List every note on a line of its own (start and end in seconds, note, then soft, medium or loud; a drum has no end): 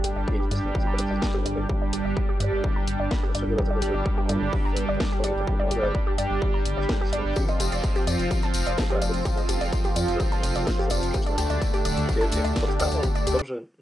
0.00 0.49 G3 medium
0.00 0.49 D4 medium
0.00 0.49 G4 medium
0.04 0.12 G1 medium
0.04 0.11 G4 medium
0.04 closed hi-hat loud
0.16 0.24 G1 medium
0.16 0.23 D5 medium
0.28 kick loud
0.40 0.50 G4 loud
0.51 0.60 G2 medium
0.51 1.67 G3 medium
0.51 1.67 D4 medium
0.51 1.67 G4 loud
0.51 0.62 D5 medium
0.51 closed hi-hat medium
0.63 0.71 G1 medium
0.75 kick loud
0.87 0.94 A#5 medium
0.98 1.07 G1 medium
0.98 closed hi-hat loud
1.11 1.19 G1 medium
1.11 1.17 D5 medium
1.22 kick loud
1.22 snare loud
1.34 1.44 G4 loud
1.46 1.54 G1 medium
1.46 1.56 D5 medium
1.46 closed hi-hat medium
1.58 1.66 G1 medium
1.69 2.37 G3 medium
1.69 2.37 D4 medium
1.69 2.37 G4 medium
1.69 1.76 G4 medium
1.69 kick loud
1.82 1.91 D5 medium
1.93 2.01 G1 medium
1.93 2.00 G4 medium
1.93 closed hi-hat loud
2.05 2.13 G1 medium
2.05 2.12 D5 medium
2.17 kick loud
2.29 2.38 G4 loud
2.40 2.49 G2 medium
2.40 3.56 G3 loud
2.40 3.56 D4 medium
2.40 3.56 G4 loud
2.40 2.50 D5 medium
2.40 closed hi-hat medium
2.52 2.60 G1 medium
2.64 kick loud
2.76 2.82 A#5 medium
2.88 2.96 G1 medium
2.88 closed hi-hat loud
3.00 3.08 G1 medium
3.00 3.06 D5 medium
3.11 kick loud
3.11 snare loud
3.23 3.33 G4 loud
3.35 3.43 G1 medium
3.35 3.45 D5 medium
3.35 closed hi-hat medium
3.47 3.55 G1 medium
3.58 4.27 G3 medium
3.58 4.27 D4 medium
3.58 3.65 G4 medium
3.58 4.27 G4 loud
3.58 kick loud
3.70 3.80 D5 medium
3.82 3.90 G1 medium
3.82 3.89 G4 medium
3.82 closed hi-hat loud
3.94 4.02 G1 medium
3.94 4.01 D5 medium
4.06 kick loud
4.18 4.27 G4 loud
4.29 4.38 G2 medium
4.29 5.45 G3 medium
4.29 5.45 D4 medium
4.29 5.45 G4 loud
4.29 4.39 D5 medium
4.29 closed hi-hat medium
4.41 4.49 G1 medium
4.53 kick loud
4.65 4.71 A#5 medium
4.77 4.85 G1 medium
4.77 closed hi-hat loud
4.89 4.97 G1 medium
4.89 4.95 D5 medium
5.00 kick loud
5.00 snare loud
5.12 5.22 G4 loud
5.24 5.32 G1 medium
5.24 5.34 D5 medium
5.24 closed hi-hat medium
5.36 5.44 G1 medium
5.47 6.15 G3 medium
5.47 6.15 D4 medium
5.47 6.15 G4 medium
5.47 5.54 G4 medium
5.47 kick loud
5.59 5.69 D5 medium
5.71 5.79 G1 medium
5.71 5.78 G4 medium
5.71 closed hi-hat loud
5.83 5.91 G1 medium
5.83 5.90 D5 medium
5.95 kick loud
6.07 6.16 G4 loud
6.18 6.27 G2 loud
6.18 6.63 G3 loud
6.18 6.63 D4 medium
6.18 6.63 G4 loud
6.18 6.28 D5 medium
6.18 closed hi-hat medium
6.30 6.38 G1 medium
6.42 kick loud
6.54 6.60 A#5 medium
6.65 6.74 G1 medium
6.65 6.98 G3 medium
6.65 6.98 D4 medium
6.65 6.98 G4 medium
6.65 closed hi-hat loud
6.78 6.86 G1 medium
6.78 6.84 D5 medium
6.89 kick loud
6.89 snare loud
7.01 7.34 G3 medium
7.01 7.34 D4 medium
7.01 7.34 G4 loud
7.01 7.11 G4 loud
7.13 7.21 G1 loud
7.13 7.23 D5 medium
7.13 closed hi-hat medium
7.25 7.33 G1 medium
7.36 8.04 F3 medium
7.36 8.04 C4 medium
7.36 11.10 F4 medium
7.36 8.04 F4 medium
7.36 7.43 G4 medium
7.36 13.42 A4 medium
7.36 11.10 C5 medium
7.36 13.42 A5 medium
7.36 kick loud
7.36 closed hi-hat soft
7.36 tambourine soft
7.48 7.58 D#5 medium
7.48 closed hi-hat soft
7.48 tambourine soft
7.60 7.68 F1 medium
7.60 7.67 G4 medium
7.60 closed hi-hat loud
7.60 tambourine loud
7.72 7.80 F1 medium
7.72 7.79 D5 medium
7.72 closed hi-hat soft
7.72 tambourine soft
7.84 kick loud
7.84 closed hi-hat soft
7.84 tambourine medium
7.95 8.05 G4 loud
7.95 closed hi-hat soft
7.95 tambourine soft
8.07 8.16 F2 medium
8.07 9.23 F3 loud
8.07 9.23 C4 medium
8.07 9.23 F4 loud
8.07 8.17 D5 medium
8.07 closed hi-hat medium
8.07 tambourine medium
8.19 8.27 F1 medium
8.19 closed hi-hat soft
8.19 tambourine soft
8.31 kick loud
8.31 closed hi-hat soft
8.31 tambourine medium
8.43 8.49 A5 medium
8.43 closed hi-hat soft
8.43 tambourine soft
8.54 8.63 F1 medium
8.54 closed hi-hat loud
8.54 tambourine loud
8.66 8.75 F1 medium
8.66 8.73 D5 medium
8.66 closed hi-hat soft
8.66 tambourine soft
8.78 kick loud
8.78 snare loud
8.78 closed hi-hat soft
8.78 tambourine medium
8.90 9.00 G4 loud
8.90 closed hi-hat soft
9.02 9.10 F1 medium
9.02 9.12 D5 medium
9.02 closed hi-hat medium
9.02 tambourine medium
9.13 9.22 F1 medium
9.13 closed hi-hat soft
9.13 tambourine soft
9.25 9.93 F3 medium
9.25 9.93 C4 medium
9.25 9.93 F4 medium
9.25 9.32 G4 medium
9.25 kick loud
9.25 closed hi-hat soft
9.25 tambourine medium
9.37 9.47 D#5 medium
9.37 closed hi-hat soft
9.37 tambourine soft
9.49 9.57 F1 loud
9.49 9.56 G4 medium
9.49 closed hi-hat loud
9.49 tambourine loud
9.61 9.69 F1 medium
9.61 9.67 D5 medium
9.61 closed hi-hat soft
9.61 tambourine soft
9.72 kick loud
9.72 closed hi-hat soft
9.72 tambourine medium
9.84 9.94 G4 loud
9.84 closed hi-hat soft
9.84 tambourine soft
9.96 10.05 F2 medium
9.96 11.12 F3 loud
9.96 11.12 C4 medium
9.96 11.12 F4 loud
9.96 10.06 D5 medium
9.96 closed hi-hat medium
9.96 tambourine medium
10.08 10.16 F1 medium
10.08 closed hi-hat soft
10.08 tambourine soft
10.20 kick loud
10.20 closed hi-hat soft
10.20 tambourine medium
10.32 10.38 A5 medium
10.32 closed hi-hat soft
10.32 tambourine soft
10.43 10.52 F1 medium
10.43 closed hi-hat loud
10.43 tambourine medium
10.55 10.63 F1 medium
10.55 10.62 D5 medium
10.55 closed hi-hat soft
10.55 tambourine soft
10.67 kick loud
10.67 snare loud
10.67 closed hi-hat soft
10.67 tambourine soft
10.79 10.89 G4 loud
10.79 closed hi-hat soft
10.90 10.99 F1 loud
10.90 11.01 D5 medium
10.90 closed hi-hat medium
10.90 tambourine medium
11.03 11.11 F1 medium
11.03 closed hi-hat soft
11.03 tambourine soft
11.14 11.82 D3 medium
11.14 11.82 A3 medium
11.14 11.82 D4 loud
11.14 13.42 G4 medium
11.14 11.21 G4 medium
11.14 13.42 D5 medium
11.14 kick loud
11.14 closed hi-hat soft
11.14 tambourine medium
11.26 11.36 D5 medium
11.26 closed hi-hat soft
11.26 tambourine soft
11.38 11.46 D2 medium
11.38 11.45 G4 medium
11.38 closed hi-hat loud
11.38 tambourine medium
11.50 11.58 D2 medium
11.50 11.56 D5 medium
11.50 closed hi-hat soft
11.50 tambourine soft
11.62 kick loud
11.62 closed hi-hat soft
11.62 tambourine soft
11.73 11.83 G4 loud
11.73 closed hi-hat soft
11.73 tambourine soft
11.85 11.94 D1 medium
11.85 13.01 D3 loud
11.85 13.01 A3 medium
11.85 13.01 D4 loud
11.85 11.95 D5 medium
11.85 closed hi-hat medium
11.85 tambourine medium
11.97 12.05 D2 medium
11.97 closed hi-hat soft
11.97 tambourine soft
12.09 kick loud
12.09 closed hi-hat soft
12.09 tambourine medium
12.21 12.27 A5 medium
12.21 closed hi-hat soft
12.21 tambourine soft
12.32 12.41 D2 medium
12.32 closed hi-hat loud
12.32 tambourine medium
12.45 12.52 D2 medium
12.45 12.51 D5 medium
12.45 closed hi-hat soft
12.45 tambourine soft
12.56 kick loud
12.56 snare loud
12.56 closed hi-hat soft
12.56 tambourine soft
12.68 12.78 G4 loud
12.68 closed hi-hat soft
12.80 12.88 D2 medium
12.80 12.90 D5 medium
12.80 closed hi-hat medium
12.80 tambourine loud
12.92 13.00 D2 medium
12.92 closed hi-hat soft
12.92 tambourine soft
13.03 13.42 D3 medium
13.03 13.42 A3 medium
13.03 13.42 D4 loud
13.03 13.10 G4 medium
13.03 kick loud
13.03 closed hi-hat soft
13.03 tambourine medium
13.15 13.25 D5 medium
13.15 closed hi-hat soft
13.15 tambourine soft
13.27 13.35 D2 medium
13.27 13.34 G4 medium
13.27 closed hi-hat loud
13.27 tambourine loud